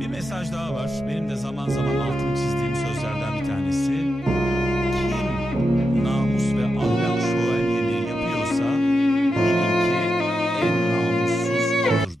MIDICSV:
0, 0, Header, 1, 3, 480
1, 0, Start_track
1, 0, Key_signature, -5, "major"
1, 0, Tempo, 991736
1, 810, Time_signature, 6, 3, 24, 8
1, 810, Tempo, 884956
1, 1290, Tempo, 849858
1, 6649, End_track
2, 0, Start_track
2, 0, Title_t, "Cello"
2, 0, Program_c, 0, 42
2, 0, Note_on_c, 0, 61, 48
2, 88, Note_off_c, 0, 61, 0
2, 91, Note_on_c, 0, 57, 40
2, 332, Note_on_c, 0, 56, 38
2, 340, Note_off_c, 0, 57, 0
2, 805, Note_off_c, 0, 56, 0
2, 808, Note_on_c, 0, 68, 58
2, 1047, Note_on_c, 0, 65, 56
2, 1056, Note_off_c, 0, 68, 0
2, 1527, Note_on_c, 0, 63, 57
2, 1536, Note_off_c, 0, 65, 0
2, 1771, Note_on_c, 0, 61, 67
2, 1780, Note_off_c, 0, 63, 0
2, 2243, Note_off_c, 0, 61, 0
2, 2246, Note_on_c, 0, 65, 69
2, 2734, Note_on_c, 0, 63, 59
2, 2742, Note_off_c, 0, 65, 0
2, 2976, Note_on_c, 0, 58, 68
2, 2984, Note_off_c, 0, 63, 0
2, 3216, Note_on_c, 0, 56, 61
2, 3225, Note_off_c, 0, 58, 0
2, 3694, Note_off_c, 0, 56, 0
2, 3697, Note_on_c, 0, 66, 68
2, 3932, Note_on_c, 0, 65, 58
2, 3940, Note_off_c, 0, 66, 0
2, 4404, Note_off_c, 0, 65, 0
2, 4408, Note_on_c, 0, 63, 74
2, 4647, Note_on_c, 0, 61, 79
2, 4656, Note_off_c, 0, 63, 0
2, 5121, Note_off_c, 0, 61, 0
2, 5125, Note_on_c, 0, 65, 80
2, 5607, Note_on_c, 0, 63, 83
2, 5615, Note_off_c, 0, 65, 0
2, 5840, Note_on_c, 0, 65, 76
2, 5848, Note_off_c, 0, 63, 0
2, 6319, Note_off_c, 0, 65, 0
2, 6323, Note_on_c, 0, 73, 83
2, 6562, Note_on_c, 0, 69, 91
2, 6570, Note_off_c, 0, 73, 0
2, 6649, Note_off_c, 0, 69, 0
2, 6649, End_track
3, 0, Start_track
3, 0, Title_t, "Grand piano"
3, 0, Program_c, 1, 0
3, 0, Control_c, 1, 64, 127
3, 0, Note_on_c, 1, 37, 35
3, 0, Note_on_c, 1, 68, 26
3, 0, Note_on_c, 1, 73, 23
3, 0, Note_on_c, 1, 76, 29
3, 313, Note_off_c, 1, 68, 0
3, 314, Note_off_c, 1, 73, 0
3, 315, Note_off_c, 1, 76, 0
3, 330, Note_on_c, 1, 68, 22
3, 333, Note_on_c, 1, 73, 24
3, 336, Note_on_c, 1, 76, 24
3, 790, Note_off_c, 1, 68, 0
3, 792, Note_off_c, 1, 73, 0
3, 793, Note_off_c, 1, 76, 0
3, 808, Note_off_c, 1, 37, 0
3, 808, Note_on_c, 1, 37, 36
3, 808, Note_on_c, 1, 56, 31
3, 809, Note_on_c, 1, 61, 31
3, 809, Note_on_c, 1, 65, 32
3, 818, Control_c, 1, 64, 0
3, 901, Control_c, 1, 64, 127
3, 2228, Note_off_c, 1, 56, 0
3, 2229, Note_off_c, 1, 37, 0
3, 2229, Note_off_c, 1, 61, 0
3, 2229, Note_off_c, 1, 65, 0
3, 2252, Note_on_c, 1, 36, 47
3, 2252, Note_on_c, 1, 56, 36
3, 2253, Note_on_c, 1, 54, 34
3, 2253, Note_on_c, 1, 63, 34
3, 2261, Control_c, 1, 64, 0
3, 2349, Control_c, 1, 64, 127
3, 2957, Note_off_c, 1, 36, 0
3, 2957, Note_off_c, 1, 54, 0
3, 2957, Note_off_c, 1, 56, 0
3, 2958, Note_off_c, 1, 63, 0
3, 2977, Note_on_c, 1, 56, 33
3, 2977, Note_on_c, 1, 61, 36
3, 2978, Note_on_c, 1, 53, 38
3, 2979, Note_on_c, 1, 37, 39
3, 2987, Control_c, 1, 64, 0
3, 3092, Control_c, 1, 64, 127
3, 3676, Note_off_c, 1, 61, 0
3, 3677, Note_off_c, 1, 37, 0
3, 3677, Note_off_c, 1, 53, 0
3, 3677, Note_off_c, 1, 56, 0
3, 3698, Note_on_c, 1, 53, 37
3, 3698, Note_on_c, 1, 58, 38
3, 3698, Note_on_c, 1, 61, 40
3, 3699, Note_on_c, 1, 46, 47
3, 3707, Control_c, 1, 64, 0
3, 3797, Control_c, 1, 64, 127
3, 5110, Note_off_c, 1, 53, 0
3, 5110, Note_off_c, 1, 58, 0
3, 5110, Note_off_c, 1, 61, 0
3, 5111, Note_off_c, 1, 46, 0
3, 5131, Note_on_c, 1, 45, 51
3, 5132, Note_on_c, 1, 60, 43
3, 5133, Note_on_c, 1, 53, 44
3, 5133, Note_on_c, 1, 63, 45
3, 5142, Control_c, 1, 64, 0
3, 5246, Control_c, 1, 64, 127
3, 5827, Note_off_c, 1, 45, 0
3, 5827, Note_off_c, 1, 53, 0
3, 5827, Note_off_c, 1, 60, 0
3, 5827, Note_off_c, 1, 63, 0
3, 5844, Note_on_c, 1, 61, 44
3, 5845, Note_on_c, 1, 53, 44
3, 5846, Note_on_c, 1, 46, 48
3, 5857, Control_c, 1, 64, 0
3, 5938, Control_c, 1, 64, 127
3, 6544, Note_off_c, 1, 46, 0
3, 6544, Note_off_c, 1, 53, 0
3, 6544, Note_off_c, 1, 61, 0
3, 6564, Note_on_c, 1, 52, 47
3, 6564, Note_on_c, 1, 61, 53
3, 6565, Note_on_c, 1, 57, 49
3, 6567, Note_on_c, 1, 45, 54
3, 6576, Control_c, 1, 64, 0
3, 6649, Note_off_c, 1, 45, 0
3, 6649, Note_off_c, 1, 52, 0
3, 6649, Note_off_c, 1, 57, 0
3, 6649, Note_off_c, 1, 61, 0
3, 6649, End_track
0, 0, End_of_file